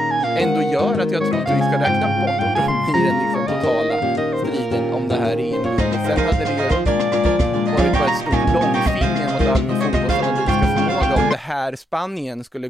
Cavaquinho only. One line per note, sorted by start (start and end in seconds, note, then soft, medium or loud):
5.78 6.03 D#4 medium
5.78 6.03 G#4 medium
5.78 6.04 C5 medium
5.78 6.05 F5 medium
6.04 6.16 D#4 soft
6.04 6.17 G#4 medium
6.04 6.17 C5 soft
6.04 6.17 F5 medium
6.17 6.27 D#4 medium
6.17 6.28 G#4 medium
6.17 6.28 C5 medium
6.17 6.28 F5 medium
6.46 6.57 G#4 soft
6.46 6.58 C5 soft
6.46 6.58 F5 medium
6.58 6.71 D#4 medium
6.58 6.70 G#4 medium
6.58 6.70 C5 medium
6.58 6.68 F5 medium
6.70 6.85 G#4 soft
6.70 6.84 C5 soft
6.70 6.84 F5 soft
6.86 7.10 D4 medium
6.86 7.11 A#4 medium
6.86 7.12 D5 medium
6.86 7.12 G#5 medium
7.12 7.24 D4 soft
7.12 7.24 A#4 medium
7.12 7.24 D5 medium
7.12 7.25 G#5 medium
7.25 7.35 D4 medium
7.25 7.35 A#4 medium
7.25 7.35 D5 medium
7.25 7.36 G#5 medium
7.53 7.66 A#4 soft
7.53 7.66 D5 soft
7.53 7.66 G#5 soft
7.66 7.79 D4 soft
7.66 7.79 A#4 soft
7.66 7.79 D5 medium
7.66 7.77 G#5 medium
7.79 7.93 A#4 medium
7.79 7.93 D5 medium
7.79 7.92 G#5 medium
7.94 8.18 D#4 medium
7.94 8.19 G4 medium
7.94 8.20 C#5 medium
7.94 8.20 D#5 medium
8.19 8.31 D#4 soft
8.19 8.31 G4 soft
8.19 8.31 C#5 soft
8.19 8.32 D#5 medium
8.32 8.42 D#4 medium
8.32 8.42 G4 medium
8.32 8.42 C#5 medium
8.32 8.43 D#5 medium
8.62 8.74 G4 soft
8.62 8.74 C#5 soft
8.62 8.74 D#5 soft
8.74 8.87 D#4 medium
8.74 8.87 G4 medium
8.74 8.87 C#5 medium
8.74 8.86 D#5 medium
8.87 9.01 G4 soft
8.87 9.01 C#5 soft
8.87 9.00 D#5 soft
9.01 9.27 F4 medium
9.01 9.28 G#4 medium
9.01 9.28 C5 medium
9.01 9.28 D#5 medium
9.28 9.39 F4 soft
9.28 9.39 G#4 medium
9.28 9.40 C5 medium
9.28 9.40 D#5 medium
9.40 9.50 F4 medium
9.40 9.50 G#4 medium
9.40 9.50 C5 medium
9.40 9.51 D#5 medium
9.69 9.80 G#4 soft
9.69 9.80 C5 soft
9.69 9.81 D#5 soft
9.80 9.94 F4 soft
9.80 9.94 G#4 medium
9.80 9.94 C5 medium
9.80 9.93 D#5 medium
9.94 10.08 G#4 medium
9.94 10.08 C5 medium
9.94 10.07 D#5 medium
10.09 10.35 F4 medium
10.09 10.35 C5 medium
10.09 10.36 C#5 medium
10.09 10.36 F5 medium
10.36 10.47 F4 soft
10.36 10.48 C5 soft
10.36 10.48 C#5 medium
10.36 10.48 F5 medium
10.48 10.58 F4 medium
10.48 10.58 C5 medium
10.48 10.58 C#5 medium
10.48 10.58 F5 medium
10.78 10.89 C5 soft
10.78 10.89 C#5 medium
10.78 10.89 F5 medium
10.89 11.02 F4 medium
10.89 11.02 C5 medium
10.89 11.02 C#5 medium
10.89 11.01 F5 medium
11.03 11.16 C5 soft
11.03 11.16 C#5 soft
11.03 11.15 F5 medium
11.17 11.34 G#4 medium
11.17 11.34 A#4 medium
11.17 11.34 D5 medium
11.17 11.34 F5 medium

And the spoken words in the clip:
ändå gör att jag tror inte vi ska räkna bort dem i den liksom totala striden om det här EM-guldet. Sen hade det ju varit bara ett stort långfinger mot all min fotbollsanalytiska förmåga om det här Spanien skulle